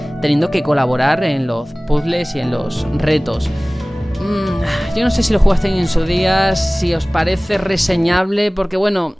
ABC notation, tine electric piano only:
X:1
M:4/4
L:1/16
Q:"Swing 16ths" 1/4=88
K:Bm
V:1 name="Tine electric piano"
[B,,E,A,DF]4 z6 e f g2 [B,,E,A,DGa]2 | [B,,E,A,D=F^F]6 z8 [B,,E,A,DF]2- | [B,,E,A,DF]4 z8 z2 [B,,E,A,DE]2 |]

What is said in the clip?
teniendo que colaborar en los puzzles y en los retos. Mm, yo no sé si lo jugaste en su día, si os parece reseñable, porque bueno,